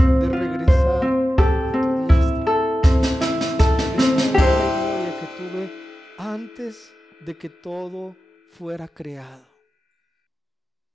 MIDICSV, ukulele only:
0, 0, Header, 1, 2, 480
1, 0, Start_track
1, 0, Key_signature, 0, "major"
1, 0, Tempo, 705882
1, 939, Time_signature, 4, 2, 24, 8
1, 1428, Tempo, 748130
1, 2388, Tempo, 794702
1, 6419, End_track
2, 0, Start_track
2, 0, Title_t, "Ukulele"
2, 0, Program_c, 0, 24
2, 0, Note_on_c, 0, 60, 56
2, 0, Note_on_c, 0, 65, 53
2, 0, Note_on_c, 0, 72, 58
2, 215, Note_off_c, 0, 65, 0
2, 223, Note_on_c, 0, 65, 48
2, 458, Note_off_c, 0, 72, 0
2, 461, Note_on_c, 0, 72, 55
2, 690, Note_off_c, 0, 60, 0
2, 693, Note_on_c, 0, 60, 51
2, 938, Note_off_c, 0, 65, 0
2, 939, Note_on_c, 0, 69, 62
2, 940, Note_on_c, 0, 67, 65
2, 1177, Note_off_c, 0, 60, 0
2, 1180, Note_on_c, 0, 60, 50
2, 1419, Note_off_c, 0, 67, 0
2, 1422, Note_on_c, 0, 64, 51
2, 1655, Note_off_c, 0, 69, 0
2, 1663, Note_on_c, 0, 69, 53
2, 1894, Note_off_c, 0, 60, 0
2, 1896, Note_on_c, 0, 60, 52
2, 2136, Note_off_c, 0, 64, 0
2, 2139, Note_on_c, 0, 64, 47
2, 2378, Note_off_c, 0, 69, 0
2, 2386, Note_on_c, 0, 69, 52
2, 2615, Note_off_c, 0, 60, 0
2, 2617, Note_on_c, 0, 60, 46
2, 2739, Note_off_c, 0, 72, 0
2, 2837, Note_off_c, 0, 69, 0
2, 2840, Note_on_c, 0, 67, 64
2, 2856, Note_off_c, 0, 60, 0
2, 2858, Note_on_c, 0, 62, 64
2, 2869, Note_off_c, 0, 64, 0
2, 2871, Note_on_c, 0, 64, 69
2, 2884, Note_on_c, 0, 72, 66
2, 5114, Note_off_c, 0, 67, 0
2, 5133, Note_off_c, 0, 62, 0
2, 5146, Note_off_c, 0, 64, 0
2, 5159, Note_off_c, 0, 72, 0
2, 6419, End_track
0, 0, End_of_file